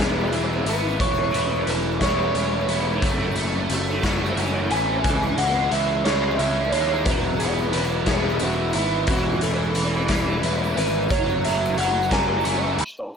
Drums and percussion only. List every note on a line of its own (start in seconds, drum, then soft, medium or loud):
0.00 snare medium
0.33 closed hi-hat medium
0.66 closed hi-hat medium
1.00 kick loud
1.00 closed hi-hat medium
1.34 closed hi-hat medium
1.67 closed hi-hat medium
2.01 kick medium
2.01 snare loud
2.01 closed hi-hat medium
2.35 closed hi-hat medium
2.69 closed hi-hat medium
3.02 kick loud
3.02 closed hi-hat medium
3.36 closed hi-hat medium
3.70 closed hi-hat medium
4.03 kick medium
4.03 snare medium
4.03 closed hi-hat medium
4.37 closed hi-hat medium
4.71 closed hi-hat medium
5.04 kick loud
5.04 closed hi-hat medium
5.38 closed hi-hat medium
5.72 closed hi-hat medium
6.05 snare loud
6.05 closed hi-hat medium
6.39 closed hi-hat medium
6.72 closed hi-hat medium
7.06 kick loud
7.06 closed hi-hat medium
7.40 closed hi-hat medium
7.73 closed hi-hat medium
8.06 kick medium
8.06 snare medium
8.06 closed hi-hat medium
8.39 closed hi-hat medium
8.73 closed hi-hat medium
9.07 kick loud
9.07 closed hi-hat medium
9.41 closed hi-hat medium
9.75 closed hi-hat medium
10.08 kick medium
10.08 snare loud
10.08 closed hi-hat medium
10.43 closed hi-hat medium
10.77 closed hi-hat medium
11.10 kick loud
11.10 closed hi-hat medium
11.45 closed hi-hat medium
11.78 closed hi-hat medium
12.11 kick medium
12.11 snare loud
12.11 closed hi-hat medium
12.45 closed hi-hat medium
12.78 closed hi-hat medium